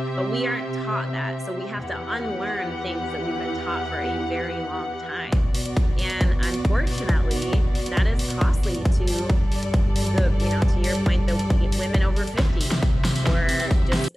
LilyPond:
<<
  \new Staff \with { instrumentName = "String section" } { \time 4/4 \key b \phrygian \tempo 4 = 136 <c c' g' e''>1 | <e, e g' fis''>1~ | <e, e g' fis''>1 | <b, b fis' d''>1~ |
<b, b fis' d''>1 | <g, g a' d''>1~ | <g, g a' d''>1 | <c c' g' e''>1 | }
  \new DrumStaff \with { instrumentName = "Drums" } \drummode { \time 4/4 r4 r4 r4 r4 | r4 r4 r4 r4 | r4 r4 r4 r4 | <hh bd>8 hho16 hh16 <hh bd>8 hho16 hh16 <hh bd>8 hho16 hh16 <hh bd>8 hho16 hh16 |
<hh bd>8 hho16 hh16 <hh bd>8 hho16 hh16 <hh bd>8 hho16 hh16 <hh bd>8 hho16 hh16 | <hh bd>8 hho16 hh16 <hh bd>8 hho16 hh16 <hh bd>8 hho16 hh16 <hh bd>8 hho16 hh16 | <hh bd>8 hho16 hh16 <hh bd>8 hho16 hh16 <hh bd>8 hho16 hh16 <hh bd>8 hho16 hh16 | <hh bd sn tamb>8 <hho tamb>16 <hh sn tamb>16 <hh bd tamb>8 <hho sn tamb>16 <hh tamb>16 <hh bd sn>8 <hho tamb>16 <hh tamb>16 <hh bd tamb>8 <hho sn tamb>16 <hh tamb>16 | }
>>